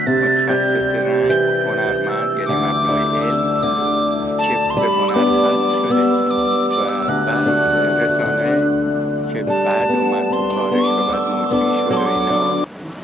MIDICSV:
0, 0, Header, 1, 3, 480
1, 0, Start_track
1, 0, Key_signature, 1, "major"
1, 0, Tempo, 802139
1, 42, Time_signature, 6, 3, 24, 8
1, 1481, Tempo, 767263
1, 4361, Tempo, 807537
1, 6761, Tempo, 782269
1, 7697, End_track
2, 0, Start_track
2, 0, Title_t, "Tin whistle"
2, 0, Program_c, 0, 75
2, 41, Note_on_c, 0, 93, 87
2, 292, Note_on_c, 0, 91, 86
2, 301, Note_off_c, 0, 93, 0
2, 613, Note_off_c, 0, 91, 0
2, 776, Note_on_c, 0, 91, 88
2, 1251, Note_on_c, 0, 88, 85
2, 1260, Note_off_c, 0, 91, 0
2, 1474, Note_on_c, 0, 86, 95
2, 1483, Note_off_c, 0, 88, 0
2, 1950, Note_on_c, 0, 88, 82
2, 1960, Note_off_c, 0, 86, 0
2, 2202, Note_on_c, 0, 86, 87
2, 2211, Note_off_c, 0, 88, 0
2, 2519, Note_off_c, 0, 86, 0
2, 2676, Note_on_c, 0, 81, 84
2, 2875, Note_on_c, 0, 84, 65
2, 2885, Note_off_c, 0, 81, 0
2, 2927, Note_on_c, 0, 83, 91
2, 2936, Note_off_c, 0, 84, 0
2, 3116, Note_on_c, 0, 88, 70
2, 3126, Note_off_c, 0, 83, 0
2, 3148, Note_on_c, 0, 86, 94
2, 3157, Note_off_c, 0, 88, 0
2, 3633, Note_on_c, 0, 88, 94
2, 3642, Note_off_c, 0, 86, 0
2, 3879, Note_on_c, 0, 86, 83
2, 3888, Note_off_c, 0, 88, 0
2, 4118, Note_off_c, 0, 86, 0
2, 4122, Note_on_c, 0, 86, 86
2, 4240, Note_on_c, 0, 88, 78
2, 4250, Note_off_c, 0, 86, 0
2, 4366, Note_on_c, 0, 90, 88
2, 4375, Note_off_c, 0, 88, 0
2, 5310, Note_off_c, 0, 90, 0
2, 5800, Note_on_c, 0, 81, 74
2, 6291, Note_on_c, 0, 84, 70
2, 6300, Note_off_c, 0, 81, 0
2, 6534, Note_on_c, 0, 86, 81
2, 6543, Note_off_c, 0, 84, 0
2, 6770, Note_on_c, 0, 88, 74
2, 6779, Note_off_c, 0, 86, 0
2, 7013, Note_on_c, 0, 86, 82
2, 7022, Note_off_c, 0, 88, 0
2, 7247, Note_off_c, 0, 86, 0
2, 7252, Note_on_c, 0, 86, 85
2, 7284, Note_on_c, 0, 84, 73
2, 7293, Note_off_c, 0, 86, 0
2, 7341, Note_on_c, 0, 86, 90
2, 7350, Note_off_c, 0, 84, 0
2, 7697, Note_off_c, 0, 86, 0
2, 7697, End_track
3, 0, Start_track
3, 0, Title_t, "Steel-string acoustic guitar"
3, 0, Program_c, 1, 25
3, 0, Note_on_c, 1, 50, 56
3, 0, Note_on_c, 1, 57, 52
3, 0, Note_on_c, 1, 62, 52
3, 0, Note_on_c, 1, 66, 59
3, 40, Note_on_c, 1, 48, 67
3, 93, Note_off_c, 1, 50, 0
3, 94, Note_off_c, 1, 57, 0
3, 96, Note_off_c, 1, 62, 0
3, 96, Note_off_c, 1, 66, 0
3, 293, Note_on_c, 1, 55, 48
3, 296, Note_on_c, 1, 67, 53
3, 300, Note_on_c, 1, 60, 51
3, 776, Note_on_c, 1, 52, 57
3, 1480, Note_off_c, 1, 48, 0
3, 1491, Note_on_c, 1, 38, 72
3, 1533, Note_off_c, 1, 55, 0
3, 1534, Note_off_c, 1, 67, 0
3, 1536, Note_off_c, 1, 60, 0
3, 1734, Note_on_c, 1, 57, 58
3, 1737, Note_on_c, 1, 62, 54
3, 1741, Note_on_c, 1, 64, 59
3, 1754, Note_off_c, 1, 52, 0
3, 2205, Note_on_c, 1, 50, 66
3, 2912, Note_off_c, 1, 50, 0
3, 2915, Note_on_c, 1, 55, 83
3, 2921, Note_off_c, 1, 38, 0
3, 2969, Note_off_c, 1, 57, 0
3, 2972, Note_off_c, 1, 64, 0
3, 3159, Note_off_c, 1, 62, 0
3, 3159, Note_on_c, 1, 59, 60
3, 3161, Note_on_c, 1, 62, 62
3, 3162, Note_on_c, 1, 67, 65
3, 3616, Note_off_c, 1, 59, 0
3, 3624, Note_on_c, 1, 59, 67
3, 4359, Note_off_c, 1, 55, 0
3, 4362, Note_on_c, 1, 38, 76
3, 4402, Note_off_c, 1, 59, 0
3, 4410, Note_off_c, 1, 67, 0
3, 4589, Note_off_c, 1, 62, 0
3, 4589, Note_on_c, 1, 62, 55
3, 4595, Note_on_c, 1, 57, 51
3, 4597, Note_on_c, 1, 66, 59
3, 5061, Note_on_c, 1, 50, 57
3, 5781, Note_off_c, 1, 50, 0
3, 5783, Note_on_c, 1, 55, 63
3, 5786, Note_off_c, 1, 66, 0
3, 5788, Note_on_c, 1, 69, 49
3, 5792, Note_off_c, 1, 38, 0
3, 6030, Note_off_c, 1, 62, 0
3, 6032, Note_on_c, 1, 59, 45
3, 6050, Note_off_c, 1, 57, 0
3, 6279, Note_on_c, 1, 60, 48
3, 6395, Note_off_c, 1, 60, 0
3, 6395, Note_on_c, 1, 62, 37
3, 6516, Note_off_c, 1, 59, 0
3, 6516, Note_off_c, 1, 62, 0
3, 6522, Note_on_c, 1, 59, 51
3, 6524, Note_off_c, 1, 69, 0
3, 6524, Note_on_c, 1, 62, 46
3, 6526, Note_on_c, 1, 69, 54
3, 6995, Note_off_c, 1, 59, 0
3, 7002, Note_on_c, 1, 59, 48
3, 7003, Note_off_c, 1, 62, 0
3, 7006, Note_on_c, 1, 62, 50
3, 7008, Note_off_c, 1, 69, 0
3, 7011, Note_on_c, 1, 69, 55
3, 7238, Note_off_c, 1, 55, 0
3, 7243, Note_on_c, 1, 54, 70
3, 7246, Note_off_c, 1, 69, 0
3, 7249, Note_on_c, 1, 69, 59
3, 7289, Note_off_c, 1, 59, 0
3, 7489, Note_off_c, 1, 62, 0
3, 7489, Note_on_c, 1, 62, 55
3, 7697, Note_off_c, 1, 54, 0
3, 7697, Note_off_c, 1, 62, 0
3, 7697, Note_off_c, 1, 69, 0
3, 7697, End_track
0, 0, End_of_file